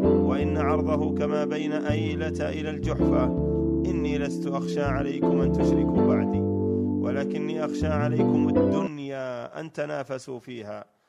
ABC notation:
X:1
M:4/4
L:1/16
Q:"Swing 16ths" 1/4=81
K:Gmix
V:1 name="FM electric piano"
[G,CDFA]12 z4 | [F,CDEA]12 [F,CDEA]2 [F,CDEA]2 | [G,B,DFA]12 [G,B,DFA]2 [G,CDEB]2 |]
V:2 name="Fingered electric bass" clef=bass
F,, z F,,4- F,, z3 A,, F,,4 C,, | D,, z D,,4- D,, z3 A,,, z2 D,,3 | G,, z G,,4- G,, z3 F,, B,,2 G,, G,, z |]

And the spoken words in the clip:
وإن عرضه كما بين أيلة إلى الجحفة إني لست أخشى عليكم أن تشركوا بعدي ولكني أخشى عليكم الدنيا أن تنافسوا فيها